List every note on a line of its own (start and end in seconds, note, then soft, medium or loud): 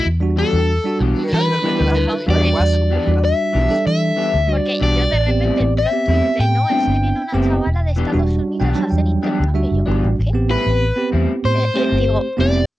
0.05 0.43 E2 medium
0.20 0.72 G3 medium
0.20 0.72 D4 medium
0.20 0.73 F#4 medium
0.36 0.56 E3 medium
0.36 0.56 B3 medium
0.36 0.57 D4 medium
0.36 0.57 G4 medium
0.36 0.97 A4 loud
0.53 0.78 E2 medium
0.84 1.48 G3 medium
0.84 1.49 D4 medium
0.84 1.50 F#4 medium
1.00 1.13 B1 medium
1.00 1.20 E3 medium
1.00 1.20 B3 medium
1.00 1.21 D4 medium
1.00 1.21 G4 medium
1.33 1.57 E3 medium
1.33 2.24 B4 medium
1.62 1.83 E3 medium
1.62 2.15 G3 medium
1.62 1.83 B3 medium
1.62 2.15 D4 medium
1.62 1.84 D4 medium
1.62 2.15 E4 medium
1.62 1.84 G4 medium
1.80 2.05 D2 medium
2.26 2.52 E2 medium
2.26 2.46 E3 medium
2.26 2.91 G3 medium
2.26 2.46 B3 medium
2.26 2.47 D4 medium
2.26 2.91 D4 medium
2.26 2.92 F#4 medium
2.26 2.47 G4 medium
2.26 3.24 D5 medium
2.60 2.96 E2 medium
2.90 3.10 E3 medium
2.90 3.10 B3 medium
2.90 3.11 D4 medium
2.90 3.11 G4 medium
3.06 3.32 E2 medium
3.06 3.57 G3 medium
3.06 3.58 D4 medium
3.06 3.58 F#4 medium
3.25 3.86 E5 medium
3.53 3.67 B1 medium
3.53 3.73 E3 medium
3.53 3.73 B3 medium
3.53 3.73 D4 medium
3.53 3.74 G4 medium
3.69 4.33 G3 medium
3.69 4.34 D4 medium
3.69 4.34 A4 medium
3.87 4.11 E3 medium
3.87 4.56 E5 medium
4.16 4.36 E3 medium
4.16 4.36 B3 medium
4.16 4.37 D4 medium
4.16 4.37 G4 medium
4.34 4.58 D2 medium
4.47 5.12 G3 medium
4.47 5.12 D4 medium
4.47 5.12 F#4 medium
4.56 4.83 D5 medium
4.80 5.06 B1 medium
4.80 4.99 E3 medium
4.80 5.00 B3 medium
4.80 5.00 D4 medium
4.80 5.01 G4 medium
4.80 5.73 D5 medium
5.13 5.50 A1 medium
5.27 5.78 B3 medium
5.27 5.79 C4 medium
5.27 5.79 G4 medium
5.43 5.63 A2 medium
5.43 5.64 G3 medium
5.43 5.64 C4 medium
5.43 5.64 E4 medium
5.60 5.85 A1 medium
5.78 6.40 E5 medium
5.91 6.55 B3 medium
5.91 6.55 C4 medium
5.91 6.56 G4 medium
6.07 6.20 E2 medium
6.07 6.26 A2 medium
6.07 6.27 G3 medium
6.07 6.27 C4 medium
6.07 6.27 E4 medium
6.39 6.64 A2 medium
6.39 8.25 G5 loud
6.70 6.90 A2 medium
6.70 6.90 G3 medium
6.70 7.21 B3 medium
6.70 7.22 C4 medium
6.70 6.90 C4 medium
6.70 7.22 D4 medium
6.70 6.90 E4 medium
6.87 7.11 G1 medium
7.32 7.58 F#1 medium
7.32 7.53 A2 medium
7.32 7.53 G3 medium
7.32 7.65 B3 medium
7.32 7.65 C4 medium
7.32 7.53 C4 medium
7.32 7.54 E4 medium
7.32 7.66 G4 loud
7.67 8.03 E1 medium
7.96 8.16 E3 medium
7.96 8.16 B3 medium
7.96 8.17 D4 medium
7.96 8.17 G4 medium
8.12 8.38 E1 medium
8.12 8.63 G3 medium
8.12 8.63 D4 medium
8.12 8.64 F#4 medium
8.60 8.73 B1 medium
8.60 8.79 E3 medium
8.60 8.79 B3 medium
8.60 8.80 D4 medium
8.60 8.80 G4 medium
8.60 8.75 G5 medium
8.75 9.40 F#3 medium
8.75 9.39 G3 medium
8.75 9.39 D4 medium
8.75 8.90 A5 medium
8.91 9.16 E2 medium
8.91 9.20 G5 medium
9.22 9.42 E3 medium
9.22 9.42 B3 medium
9.22 9.42 D4 medium
9.22 9.43 G4 medium
9.22 9.52 G5 medium
9.40 9.64 D2 medium
9.54 10.17 G3 medium
9.54 10.18 D4 medium
9.54 10.18 F#4 medium
9.54 9.84 E5 medium
9.71 9.85 F#1 medium
9.86 10.01 G1 medium
9.86 10.05 E3 medium
9.86 10.06 B3 medium
9.86 10.06 D4 medium
9.86 10.06 G4 medium
9.86 10.15 D5 medium
10.03 10.17 A1 medium
10.19 10.55 A1 medium
10.33 10.84 B3 medium
10.33 10.84 C4 medium
10.33 10.85 G4 medium
10.49 10.68 A2 medium
10.49 10.68 G3 medium
10.49 10.69 C4 medium
10.49 10.69 E4 medium
10.49 11.09 B4 loud
10.66 10.90 A1 medium
10.96 11.60 B3 medium
10.96 11.60 C4 medium
10.96 11.61 G4 medium
11.11 11.25 E2 medium
11.11 11.31 A2 medium
11.11 11.31 G3 medium
11.11 11.31 C4 medium
11.11 11.32 E4 medium
11.45 11.69 A2 medium
11.45 12.40 C5 medium
11.74 11.94 A2 medium
11.74 11.95 G3 medium
11.74 12.26 A3 medium
11.74 12.26 C4 medium
11.74 11.95 C4 medium
11.74 11.95 E4 medium
11.74 12.26 G4 medium
11.92 12.16 G1 medium
12.37 12.63 F1 medium
12.37 12.57 A2 medium
12.37 12.58 G3 medium
12.37 12.66 B3 medium
12.37 12.66 C4 medium
12.37 12.58 C4 medium
12.37 12.58 E4 medium
12.37 12.66 G4 medium
12.37 12.66 D5 medium